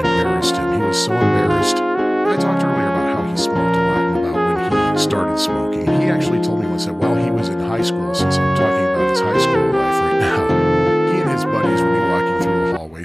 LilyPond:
<<
  \new Staff \with { instrumentName = "Trumpet" } { \time 3/4 \key des \major \tempo 4 = 156 bes'8 ges'8 f'4 bes'8. ges'16~ | ges'8. f'4~ f'16 ges'8. aes'16 | des'2~ des'8 bes'8~ | \key bes \minor bes'2 aes'8 ges'8 |
aes'8 f'8 ees'4. r8 | r2. | r2 r8 des''8~ | des''2 c''8 bes'8 |
c''8 a'8 g'4. a'8~ | a'2 f'8 c''8 | bes'2 bes'8. ges'16 | }
  \new Staff \with { instrumentName = "Nylon-string guitar" } { \time 3/4 \key des \major <bes, f bes des' f'>4 <f bes des' f'>4 <f bes des' f'>4 | <aes, ees aes c' ees' aes'>4 <aes c' ees' aes'>4 <aes c' ees' aes'>4 | <des f aes des' f'>4 <f aes des' f'>8 <aes des' f'>8 <f aes des' f'>8 <aes des' f'>8 | \key bes \minor <bes, f bes des' f'>4 <f bes des' f'>8 <bes des' f'>8 <f bes des' f'>4 |
<aes, ees aes c' ees' aes'>4 <aes c' ees' aes'>4 <aes c' ees' aes'>4 | <des f aes ees' f'>4 <f aes ees' f'>4 <f aes ees' f'>4 | <bes, f bes des' f'>4 <f bes des' f'>4 <f bes des' f'>4 | <ges, des ges bes des' ges'>4 <ges bes des' ges'>4 <ges bes des' ges'>4 |
<c e bes c' g'>4 <e bes c' g'>4 <e bes c' g'>4 | <f, c ees a c' f'>4 <ees a c' f'>4 <ees a c' f'>4 | <bes, f bes des' f'>4 <f bes des' f'>4 <f bes des' f'>4 | }
>>